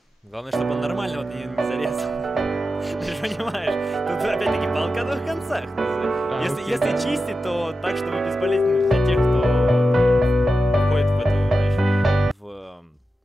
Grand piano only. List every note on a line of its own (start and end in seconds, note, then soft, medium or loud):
0.53 2.33 B1 soft
0.53 2.33 B2 soft
0.53 1.45 B3 medium
0.53 1.45 D4 medium
0.53 1.45 F#4 soft
0.53 1.45 D5 medium
1.58 1.81 B3 medium
1.58 1.81 D4 medium
1.58 1.81 F#4 medium
1.58 1.81 D5 medium
1.85 1.98 F#4 soft
1.85 1.97 D5 soft
1.98 2.23 E5 soft
2.24 2.49 A4 soft
2.24 2.49 F#5 soft
2.36 4.42 G1 medium
2.36 4.42 G2 medium
2.36 3.28 B3 medium
2.36 3.28 D4 medium
2.36 3.28 G4 medium
2.36 3.28 D5 medium
3.67 3.90 B3 medium
3.67 3.91 D4 medium
3.67 3.91 G4 medium
3.67 3.90 D5 medium
3.94 4.07 A4 soft
3.94 4.18 F#5 medium
4.06 4.19 B4 soft
4.06 4.18 G5 medium
4.20 4.33 G4 soft
4.20 4.33 E5 soft
4.20 4.44 G5 medium
4.33 4.45 F#4 soft
4.33 4.45 D5 soft
4.46 6.52 F#1 medium
4.46 6.52 F#2 medium
4.46 5.38 A3 medium
4.46 5.38 D4 medium
4.46 5.38 F#4 medium
4.46 5.38 D5 medium
4.46 4.71 A5 medium
5.77 6.00 A3 medium
5.77 6.00 D4 medium
5.77 6.00 F#4 medium
5.77 6.00 B4 medium
6.03 6.72 A3 medium
6.03 6.72 D4 medium
6.03 6.72 F#4 medium
6.03 6.72 A4 medium
6.81 8.87 G1 medium
6.81 8.87 G2 medium
6.81 7.73 B3 medium
6.81 7.73 E4 medium
6.81 7.73 G4 medium
6.81 7.73 D5 medium
7.86 8.09 B3 medium
7.86 8.09 E4 medium
7.86 8.09 G4 medium
7.86 8.09 E5 medium
8.12 8.81 B3 medium
8.12 8.81 E4 medium
8.12 8.81 G4 medium
8.12 8.81 C#5 medium
8.91 9.65 B2 soft
8.91 9.13 B3 medium
8.91 9.14 D4 medium
8.91 9.13 F#4 medium
8.91 9.14 D5 medium
9.17 9.40 B3 medium
9.17 9.40 D4 medium
9.17 9.40 F#4 soft
9.17 9.40 A4 medium
9.43 9.66 B3 medium
9.43 9.66 D4 medium
9.43 9.66 F#4 medium
9.43 9.66 D5 medium
9.68 9.91 B3 medium
9.68 9.91 D4 medium
9.68 9.91 F#4 medium
9.68 9.92 D5 medium
9.94 10.18 B3 medium
9.94 10.18 D4 medium
9.94 10.18 F#4 medium
9.94 10.17 B4 medium
10.21 10.44 B3 medium
10.21 10.44 D4 medium
10.21 10.44 F#4 soft
10.21 10.44 D5 medium
10.47 10.70 B3 medium
10.47 10.70 D4 medium
10.47 10.70 F#4 medium
10.47 10.70 D5 medium
10.74 11.48 G2 medium
10.74 11.19 B3 medium
10.74 11.19 D4 medium
10.74 11.19 G4 medium
10.74 11.19 D5 medium
11.25 11.48 B3 medium
11.25 11.48 D4 medium
11.25 11.48 G4 medium
11.25 11.48 D5 medium
11.51 11.74 B3 medium
11.51 11.74 D4 medium
11.51 11.74 G4 medium
11.51 11.74 D5 medium
11.78 12.01 B3 medium
11.78 12.01 D4 medium
11.78 12.01 G4 medium
11.78 12.01 B4 medium
12.05 12.27 B3 medium
12.05 12.27 D4 medium
12.05 12.27 G4 medium
12.05 12.27 D5 loud